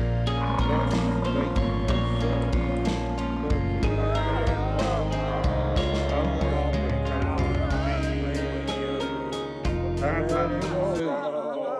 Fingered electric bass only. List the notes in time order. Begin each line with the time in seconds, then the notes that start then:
Already playing: A#1
0.59 A#1
1.56 G#1
1.88 A#1
2.53 A#1
3.51 F#1
3.83 G#1
4.47 G#1
5.44 C2
5.76 C#2
6.41 C#2
7.38 C2
7.70 C#2
9.65 F1